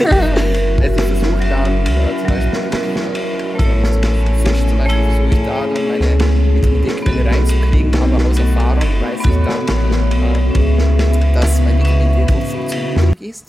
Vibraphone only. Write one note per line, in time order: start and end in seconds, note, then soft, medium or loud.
0.00 0.14 E5 loud
0.08 1.35 F#3 medium
0.08 1.37 F#4 medium
0.14 1.38 A#4 medium
0.14 1.40 E5 medium
1.41 2.23 F#3 medium
1.41 2.24 F#4 medium
1.41 2.25 A#4 medium
1.46 2.26 E5 loud
2.25 3.53 F#3 loud
2.25 3.54 F#4 medium
2.32 3.56 A#4 medium
2.32 3.58 D#5 loud
3.55 4.83 A3 medium
3.55 4.84 E4 medium
3.62 4.86 A4 medium
3.62 4.88 C#5 loud
4.86 7.00 A3 medium
4.86 7.02 E4 medium
4.93 7.04 G#4 medium
4.93 7.05 C#5 medium
7.02 8.30 B3 medium
7.02 8.32 F#4 medium
7.09 8.34 A4 medium
7.09 8.36 D#5 loud
8.36 9.19 B3 medium
8.36 9.20 F#4 medium
8.36 9.21 A4 medium
8.41 9.21 D#5 loud
9.20 10.48 B3 loud
9.20 10.50 F#4 medium
9.27 10.51 A4 medium
9.27 10.53 C#5 loud
10.51 11.78 C#4 medium
10.51 11.80 B4 medium
10.57 11.82 D#5 medium
10.57 11.84 E5 medium
11.81 13.13 C#4 medium
11.81 13.13 B4 medium
11.88 13.13 D#5 medium
11.88 13.13 E5 medium